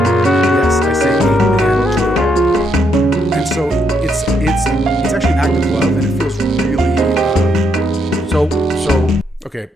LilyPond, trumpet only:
\new Staff \with { instrumentName = "Trumpet" } { \time 4/4 \key cis \mixolydian \tempo 4 = 156 f'8 fis'4. g'4 ais'4 | \tuplet 3/2 { fis'4 gis'8 } fis'8 eis'4. r4 | \key aes \dorian r1 | r1 |
r1 | r1 | }